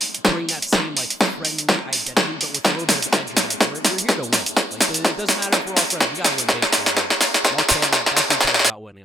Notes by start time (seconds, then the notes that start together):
0.01 open hi-hat
0.14 closed hi-hat
0.25 kick, snare, closed hi-hat
0.49 open hi-hat
0.62 closed hi-hat
0.73 kick, snare, closed hi-hat
0.97 open hi-hat
1.10 closed hi-hat
1.21 kick, snare, closed hi-hat
1.45 open hi-hat
1.58 closed hi-hat
1.69 kick, snare, closed hi-hat
1.93 open hi-hat
2.06 closed hi-hat
2.17 kick, snare, closed hi-hat
2.41 open hi-hat
2.54 closed hi-hat
2.65 kick, snare, closed hi-hat, shaker
2.79 shaker
2.89 snare, open hi-hat, shaker
3.02 closed hi-hat, shaker
3.13 kick, snare, closed hi-hat, shaker
3.27 shaker
3.37 snare, open hi-hat, shaker
3.50 closed hi-hat, shaker
3.61 kick, snare, closed hi-hat, shaker
3.75 shaker
3.85 snare, open hi-hat, shaker
3.98 closed hi-hat, shaker
4.09 kick, snare, closed hi-hat, shaker
4.23 shaker
4.33 snare, open hi-hat, shaker
4.46 closed hi-hat, shaker
4.57 kick, snare, closed hi-hat, shaker
4.71 shaker
4.81 snare, open hi-hat, shaker
4.94 closed hi-hat, shaker
5.05 kick, snare, closed hi-hat, shaker
5.19 shaker
5.29 snare, open hi-hat, shaker
5.42 closed hi-hat, shaker
5.52 kick, snare, closed hi-hat, shaker
5.67 shaker
5.77 snare, open hi-hat, shaker
5.90 closed hi-hat, shaker
6.00 kick, snare, closed hi-hat, shaker
6.15 shaker
6.24 snare, open hi-hat, shaker
6.38 closed hi-hat, shaker
6.49 kick, snare, closed hi-hat, shaker
6.62 snare, shaker
6.73 snare, open hi-hat, shaker
6.86 snare, closed hi-hat, shaker
6.97 kick, snare, closed hi-hat, shaker
7.10 snare, shaker
7.21 snare, open hi-hat, shaker
7.34 snare, closed hi-hat, shaker
7.45 kick, snare, closed hi-hat, shaker
7.58 snare, shaker
7.69 snare, open hi-hat, shaker
7.82 snare, closed hi-hat, shaker
7.93 kick, snare, closed hi-hat, shaker
8.06 snare, shaker
8.17 snare, open hi-hat, shaker
8.30 snare, closed hi-hat, shaker
8.41 kick, snare, closed hi-hat, shaker
8.47 snare
8.54 snare, shaker
8.59 snare
8.65 snare, open hi-hat, shaker